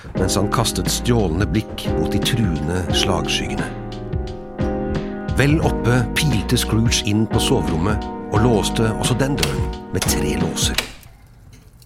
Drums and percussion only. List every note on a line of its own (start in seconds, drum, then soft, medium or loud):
0.17 kick loud
0.17 closed hi-hat medium
0.52 closed hi-hat medium
0.85 snare loud
0.85 closed hi-hat medium
1.19 closed hi-hat medium
1.40 kick medium
1.55 closed hi-hat medium
1.87 kick loud
1.87 closed hi-hat medium
2.22 snare loud
2.22 closed hi-hat loud
2.44 kick loud
2.56 closed hi-hat medium
2.90 kick loud
2.90 closed hi-hat medium
3.25 closed hi-hat medium
3.58 snare loud
3.58 closed hi-hat medium
3.92 closed hi-hat medium
4.13 kick medium
4.27 closed hi-hat medium
4.60 kick medium
4.60 closed hi-hat medium
4.95 snare loud
4.95 closed hi-hat loud
5.28 kick medium
5.28 closed hi-hat medium
5.50 kick medium
5.63 kick loud
5.63 closed hi-hat medium
5.97 closed hi-hat medium
6.30 snare loud
6.30 closed hi-hat medium
6.65 closed hi-hat medium
6.86 kick medium
7.00 closed hi-hat medium
7.33 kick loud
7.33 closed hi-hat medium
7.68 snare loud
7.68 closed hi-hat loud
7.89 kick medium
8.02 closed hi-hat medium
8.35 kick loud
8.35 closed hi-hat medium
8.70 closed hi-hat medium
9.03 snare loud
9.03 closed hi-hat medium
9.38 closed hi-hat medium
9.58 kick medium
9.73 closed hi-hat medium
10.06 kick loud
10.06 closed hi-hat medium
10.40 snare loud
10.40 closed hi-hat loud
10.62 kick loud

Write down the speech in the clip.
mens han kastet stjålende blikk mot de truende slagskyggene. Vel oppe pilte Scrooge inn på soverommet og låste også den døren med tre låser.